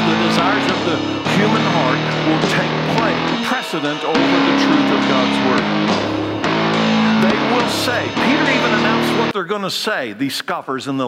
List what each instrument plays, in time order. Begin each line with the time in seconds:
Already playing: picked electric bass A1, distorted electric guitar A2 E3 A3
0.38 picked electric bass C#1, distorted electric guitar C#2 G#2 C#3, kick, crash
0.69 picked electric bass C#1, distorted electric guitar C#2 G#2, kick, crash
1.25 picked electric bass D#1, distorted electric guitar D#2 A#2 D#3, crash
1.55 crash
2.11 crash
2.41 snare, crash
2.98 picked electric bass E1, distorted electric guitar E2 B2 E3, kick, crash
3.28 crash
3.85 crash
4.15 picked electric bass C#1, distorted electric guitar C#2 G#2 C#3, kick, crash
4.72 crash
5.02 crash
5.57 picked electric bass G#1, distorted electric guitar G#2 D#3 G#3, kick, crash
5.87 picked electric bass C#1, distorted electric guitar C#2 G#2, snare, crash
6.43 picked electric bass A1, distorted electric guitar A2 E3 A3, kick, crash
6.73 crash
7.29 picked electric bass C#1, distorted electric guitar C#2 G#2 C#3, kick, crash
7.60 picked electric bass C#1, distorted electric guitar C#2 G#2, kick, crash
8.15 picked electric bass D#1, distorted electric guitar D#2 A#2 D#3, crash
8.46 crash
8.77 snare
9.03 crash